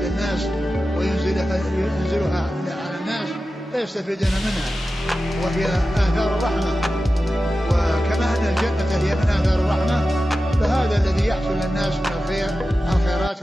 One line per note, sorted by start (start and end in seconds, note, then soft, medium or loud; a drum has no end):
0.00 2.45 A3 medium
0.00 0.72 D4 medium
0.00 0.75 D4 medium
0.00 0.72 G4 medium
0.00 0.52 A4 loud
0.10 0.72 A1 loud
0.31 0.75 A3 medium
0.53 0.75 A4 loud
0.75 2.23 D2 loud
0.75 2.47 D3 medium
0.75 2.47 E4 medium
0.75 2.47 F#4 medium
0.75 1.39 C#5 loud
0.75 2.47 C#5 medium
0.75 riser medium
0.96 1.61 D4 medium
1.19 1.82 C#4 medium
1.40 2.04 C#5 medium
1.62 2.26 D4 medium
1.83 3.14 C#4 medium
2.05 3.36 C#5 loud
2.27 2.48 D2 loud
2.27 3.58 D4 medium
4.23 5.71 E1 loud
4.23 5.95 E3 medium
4.23 7.67 E4 medium
4.23 5.95 F#4 medium
4.23 5.95 G4 medium
4.23 7.67 D5 medium
4.23 kick loud
4.23 closed hi-hat medium
4.23 crash medium
4.23 downlifter medium
4.67 closed hi-hat medium
4.88 closed hi-hat medium
5.10 clap loud
5.10 closed hi-hat medium
5.32 closed hi-hat medium
5.42 closed hi-hat medium
5.53 closed hi-hat medium
5.65 cross-stick loud
5.75 5.96 E1 loud
5.75 kick loud
5.97 7.01 A1 loud
5.97 7.69 A3 medium
5.97 7.69 G4 medium
5.97 7.69 B4 medium
5.97 kick loud
5.97 closed hi-hat medium
6.40 closed hi-hat medium
6.62 closed hi-hat medium
6.83 clap loud
6.83 closed hi-hat medium
7.05 7.68 A1 loud
7.05 kick medium
7.05 closed hi-hat medium
7.16 closed hi-hat medium
7.27 closed hi-hat medium
7.71 9.19 D2 loud
7.71 11.15 D3 medium
7.71 11.15 D4 medium
7.71 11.15 F#4 medium
7.71 11.15 C#5 medium
7.71 11.15 E5 medium
7.71 kick loud
7.71 closed hi-hat medium
8.14 closed hi-hat medium
8.36 closed hi-hat medium
8.57 clap loud
8.57 closed hi-hat medium
8.79 closed hi-hat medium
8.90 closed hi-hat medium
9.01 closed hi-hat medium
9.13 cross-stick medium
9.23 9.44 D2 loud
9.23 kick loud
9.44 10.49 D2 loud
9.44 kick loud
9.44 closed hi-hat medium
9.88 closed hi-hat medium
10.10 open hi-hat medium
10.31 clap loud
10.31 closed hi-hat medium
10.53 10.95 D2 loud
10.53 kick medium
10.53 closed hi-hat medium
10.65 cross-stick medium
10.75 closed hi-hat medium
10.97 11.18 D2 loud
10.97 kick loud
11.18 12.67 E1 loud
11.18 12.91 E3 medium
11.18 13.28 E4 medium
11.18 12.91 G4 medium
11.18 13.28 D5 medium
11.18 12.91 F#5 medium
11.18 kick loud
11.18 closed hi-hat medium
11.62 closed hi-hat medium
11.84 closed hi-hat medium
12.05 clap loud
12.05 closed hi-hat medium
12.27 closed hi-hat medium
12.38 closed hi-hat medium
12.49 closed hi-hat medium
12.60 cross-stick loud
12.71 12.92 E1 loud
12.71 kick loud
12.92 13.28 A1 loud
12.92 kick loud
12.92 closed hi-hat medium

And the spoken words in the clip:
للناس وينزلها ينزلها على الناس فيستفيدون منها وهي آثار الرحمة. وكما أن الجنة هي من آثار الرحمة فهذا الذي يحصل للناس من الخير الخيرات